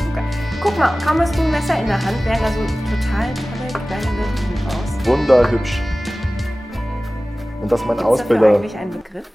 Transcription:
Already playing: clean electric guitar A3 C4 E4 A4, synth drone A3, string section D4, muted trumpet C5
0.00 upright bass A1
0.17 muted trumpet B4
0.32 closed hi-hat
0.51 upright bass E2, snare
0.66 snare, closed hi-hat
0.85 snare
1.00 snare, closed hi-hat
1.17 kick
1.30 clean electric guitar A3 D4, kick, closed hi-hat
1.34 upright bass B1, clean electric guitar F4, muted trumpet A4
1.38 clean electric guitar B4
1.53 snare
1.68 closed hi-hat
1.86 upright bass B1, muted trumpet B4
2.01 snare, closed hi-hat
2.18 upright bass F1, kick
2.30 clean electric guitar A3 D4
2.35 clean electric guitar F4, muted trumpet A4, kick, closed hi-hat
2.39 clean electric guitar B4
2.68 upright bass B1, kick, closed hi-hat
2.87 muted trumpet B4, snare
3.02 closed hi-hat
3.20 upright bass F1, snare
3.36 snare, closed hi-hat
3.55 snare
3.69 closed hi-hat
3.88 muted trumpet B4, snare
3.99 clean electric guitar G3 D4
4.03 upright bass G1, clean electric guitar F4, kick, closed hi-hat
4.07 clean electric guitar B4
4.23 snare
4.37 snare, closed hi-hat
4.55 upright bass G1, snare
4.71 snare, closed hi-hat
4.88 upright bass D2, kick
5.00 clean electric guitar G3 D4
5.04 clean electric guitar F4, muted trumpet A4, kick, closed hi-hat
5.09 clean electric guitar B4
5.39 upright bass G1
5.57 muted trumpet F4
5.72 kick, closed hi-hat
5.90 upright bass D2
6.05 snare, closed hi-hat
6.23 upright bass G2, kick
6.39 kick, closed hi-hat
6.69 clean electric guitar A3 C4, synth drone A3
6.74 upright bass A1, string section D4, clean electric guitar E4
6.78 clean electric guitar B4
7.70 clean electric guitar A3 C4
7.76 clean electric guitar E4 B4

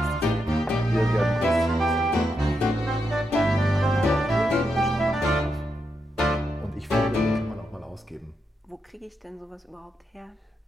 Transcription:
Already playing: double bass D2, string section A3 D4 F4, bandoneon F4 F5
0.22 double bass A1, nylon-string guitar D#3 G3 A#3 D#4 G4, string section A3 D4 F4
0.46 double bass D#2, string section A#3 D#4 G4
0.69 double bass A#1, nylon-string guitar D#3 G3 A#3 D#4 G4, string section A#3 D#4 G4
0.95 bandoneon D#4 D#5
1.18 bandoneon D4 D5
1.41 double bass E2, nylon-string guitar E3 G3 C4 E4, string section A#3 C4 E4, bandoneon E4 E5
1.68 bandoneon F4 F5
1.80 bandoneon G4 G5
2.12 double bass E2, nylon-string guitar D3 A3 C4 F#4, string section A#3 C4 E4
2.36 double bass D2, string section C4 D4 F#4
2.60 double bass A1, nylon-string guitar D3 A3 C4 F#4, string section C4 D4 F#4
2.86 bandoneon C4 C5
3.11 bandoneon D4 D5
3.32 double bass G1, nylon-string guitar D3 G3 D4 G4, string section A3 D4 G4, bandoneon E4 E5
3.58 bandoneon D4 D5
3.82 bandoneon C4 C5
4.02 double bass D2, nylon-string guitar E3 G3 C#4 E4, string section A3 D4 G4, bandoneon D4 D5
4.27 double bass A1, string section A3 C#4 G4, bandoneon E4 E5
4.50 double bass E1, nylon-string guitar E3 G3 C#4 E4, string section A3 C#4 G4, bandoneon F4 F5
4.76 bandoneon G4 G5
4.99 bandoneon E4 E5
5.12 bandoneon D4 D5
5.22 double bass D2, nylon-string guitar F3 A3 D4, string section D4 E4 F4, bandoneon F4 A4 D5
6.18 double bass D2, nylon-string guitar F3 A3 D4, string section D4 E4 F4, bandoneon F4 A4 D5
6.90 double bass A1, nylon-string guitar G3 A3 C#4, string section A3 C#4 E4, bandoneon G4 A4 C#5
7.14 double bass D2, nylon-string guitar D3 F3 A3 D4 E4, string section D4 E4 F4, bandoneon D5

